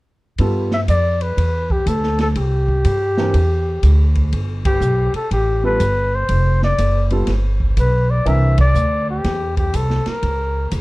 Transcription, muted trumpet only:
0.74 E5
0.90 D5
1.22 B4
1.72 G4
1.88 A4
2.21 A4
2.37 G4
4.66 G4
5.16 A4
5.33 G4
5.66 B4
6.15 C5
6.64 D5
7.80 B4
8.10 D5
8.28 E5
8.61 D5
9.11 G4
9.58 G4
9.76 A4
10.08 A#4

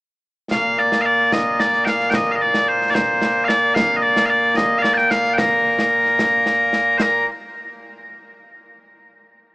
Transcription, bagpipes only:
0.51 A#2 A#3 F5
0.78 D5
1.01 F5
1.05 D5
1.32 D#5
1.60 D5
1.85 F5 G5
2.10 G5
2.15 D#5
2.31 D#5 F5
2.41 D5
2.68 C5
2.90 D5
2.94 C5
3.44 D5 F5
3.74 F5
3.96 D#5
4.02 D5
4.25 D5 F5
4.56 D#5
4.78 D5 F5
4.94 G5 A5
5.11 F5
5.34 G5
5.38 A#4
6.98 C5
7.02 A#4

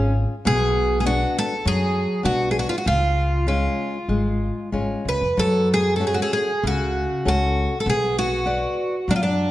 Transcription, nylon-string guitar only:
Already playing: C#4 F4 G#4
0.45 B2
1.05 B3 D4 F#4
1.65 F#3
2.23 B3 D4 F#4
2.86 C#3
3.47 G#3 C#4 F4
4.09 G#3
4.72 G#3 C#4 F4
5.37 F#3
6.00 A3 C#4 F#4
6.63 C#3
7.25 C#4 F#4 A4
7.86 B3
8.46 F#4 B4 D5
9.09 F#3

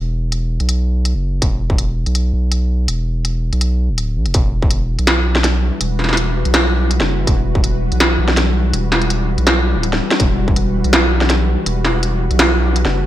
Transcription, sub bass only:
Already playing: E1
0.60 B1
1.15 F#1
1.42 E1
2.06 B1
2.33 B1
2.88 E1
3.52 B1
3.89 D1
4.16 B1
4.26 E1
4.34 E1
4.99 B1
5.81 E1
6.45 B1
7.00 F#1
7.27 E1
7.92 B1
8.19 B1
8.73 E1
9.38 B1
9.75 D1
10.20 E1
10.85 B1
11.66 E1
12.31 B1
12.85 F#1

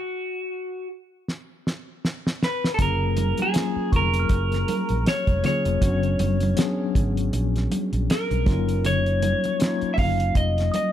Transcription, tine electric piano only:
2.78 F#3 A#3 C#4 F4 G#4
3.53 F#3 A#3 C#4 F4 G#4
5.43 F#3 A#3 C#4 F4 G#4
5.82 F#3 B3 C#4 D4 F#4
6.57 F#3 B3 C#4 D4 G#4
8.46 F#3 A#3 C#4 D#4 F4
9.59 F#3 A#3 C#4 D#4 F4

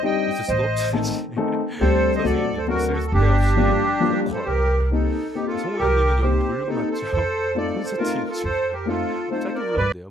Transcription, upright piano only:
0.02 G3 C4 D4 D#4 G4
0.93 D#3 A3 C4 D#4 A4
1.36 D#3 A3 C4 D#4 A4
1.81 G3 A3 C4 D4 G4
2.23 F#3 A3 C4 D4 F#4
2.67 F#3 A3 C4 D4 F#4
3.56 F3 G3 A#3 D4 F4
4.00 F3 G3 A#3 D4 F4
4.91 A#3 C4 D#4 G4
5.35 A#3 C4 D#4 G4
6.23 A#3 C4 D#4 G4
6.67 A#3 C4 D#4 G4
7.55 A3 C4 D#4 F4
7.99 A3 C4 D#4 F4
8.86 A3 C4 D#4 F4
9.31 A3 C4 D#4 F4

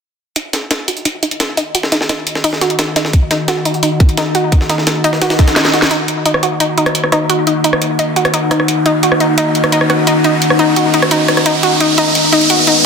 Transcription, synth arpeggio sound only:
0.36 D#4
0.71 D#4
0.88 F#4
1.05 D#4
1.23 D#4
1.57 D#4
1.75 F#4
1.92 D#4
2.09 D#4
2.44 D#4
2.61 F#4
2.79 D#4
2.96 D#4
3.31 D#4
3.48 F#4
3.65 D#4
3.83 D#4
4.17 D#4
4.35 F#4
4.52 D#4
4.69 D#4
5.04 D#4
5.21 F#4
5.39 D#4
5.56 D#4
5.74 F#4
5.91 D#4
6.26 D#4
6.43 F#4
6.60 D#4
6.78 D#4
7.12 D#4
7.30 F#4
7.47 D#4
7.64 D#4
7.99 D#4
8.16 F#4
8.34 D#4
8.51 D#4
8.86 D#4
9.03 F#4
9.20 D#4
9.38 D#4
9.72 D#4
9.90 F#4
10.07 D#4
10.24 D#4
10.59 D#4
10.76 F#4
10.94 D#4
11.11 D#4
11.46 D#4
11.63 F#4
11.80 D#4
11.98 D#4
12.32 D#4
12.50 F#4
12.67 D#4

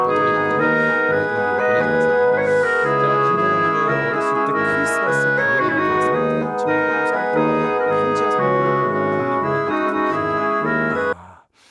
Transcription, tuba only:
0.05 G#1
0.57 D#2
1.08 G#1
1.77 D#2
2.30 G#1
2.82 C#2
3.34 G#1
3.86 C#2
4.54 G#1
5.07 C#2
5.60 G#1
6.11 D#2
6.64 G#1
7.33 D#2
7.86 G#1
8.37 C#2
8.89 G#1
9.41 C#2
10.09 G#1
10.60 D#2

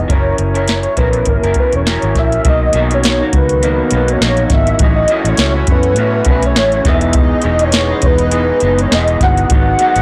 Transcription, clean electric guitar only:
Already playing: E3
0.08 F#3 C#4 E4 A#4
0.54 F#3 C#4 E4 A#4
0.97 F#3 C#4 E4 A#4
1.44 F#3 C#4 E4 A#4
1.86 F#3 C#4 E4 A#4
2.45 B2 F#3 A#3 D#4
2.74 B2 F#3 A#3 D#4
3.20 F#3 A#3 D#4
3.62 B2 F#3 A#3 D#4
3.92 B2 F#3 A#3 D#4
4.22 B2 F#3 A#3 D#4
4.81 A2 F#3 C#4 E4
5.10 A2 F#3 C#4 E4
5.56 F#3 C#4 E4
5.98 A2 F#3 C#4 E4
6.27 A2 F#3 C#4 E4
6.56 A2 F#3 C#4 E4
6.85 E3 G#3 B3 D#4
7.44 E3 G#3 B3 D#4
7.89 G#3 B3 D#4
8.32 E3 G#3 B3 D#4
8.61 E3 G#3 B3 D#4
8.91 E3 G#3 B3 D#4
9.50 G#2 F#3 B3 D#4
9.79 G#2 F#3 B3 D#4

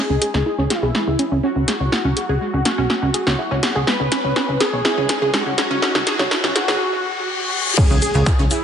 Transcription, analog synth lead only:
Already playing: G#4
0.71 E4
1.44 F#4
3.87 B4
4.61 G#4
5.34 F#4
7.78 G#4
8.51 E4

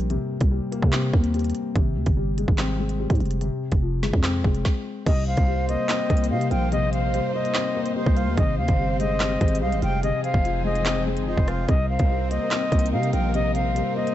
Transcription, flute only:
5.06 D#5
5.27 F5
5.68 D#5
6.30 F5
6.51 G5
6.72 D#5
6.93 F5
7.34 D#5
7.96 C5
8.38 D#5
8.58 F5
9.00 D#5
9.61 F5
9.83 G5
10.03 D#5
10.24 F5
10.65 D#5
11.27 C5
11.68 D#5
11.89 F5
12.30 D#5
12.92 F5
13.13 G5
13.34 D#5
13.55 F5
13.96 D#5

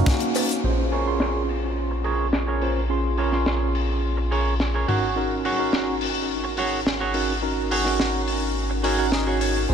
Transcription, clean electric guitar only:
0.92 G#4 A#4 C#5
1.91 muted clean electric guitar stroke
2.04 G#4 A#4 C#5
2.47 G#4 A#4 C#5
3.18 G#4 A#4 C#5
4.17 muted clean electric guitar stroke
4.31 G#4 A#4 C#5
4.75 G#4 A#4 C#5
4.88 F#4 G#4 C#5
5.45 F#4 G#4 C#5
6.44 muted clean electric guitar stroke
6.58 F#4 G#4 C#5
7.00 F#4 G#4 C#5
7.71 F#4 G#4 C#5
8.70 muted clean electric guitar stroke
8.84 F#4 G#4 C#5 G#5
8.99 F#5
9.12 D#5
9.26 F#4 G#4 C#5
9.41 C#5

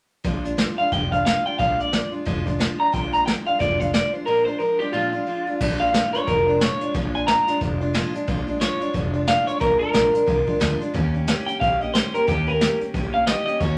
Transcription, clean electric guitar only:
0.78 F5
0.93 G5
1.12 F5
1.25 F5
1.46 G5
1.59 F5
1.80 D5
2.80 A#5
2.93 G5
3.13 A#5
3.26 G5
3.47 F5
3.60 D5
3.80 F5
3.94 D5
4.13 C5
4.26 A#4
4.45 C5
4.58 A#4
4.79 G4
4.93 F4
5.80 F5
6.13 C#5
6.27 A#4
6.62 C#5
7.15 G#5
7.27 A#5
8.61 C#5
9.28 F5
9.47 C#5
9.60 A#4
9.79 A#4
11.46 G5
11.60 F5
11.80 D#5
11.94 C5
12.14 A#4
12.28 G4
12.48 A#4
13.14 F5
13.27 D#5
13.46 D#5
13.60 C#5

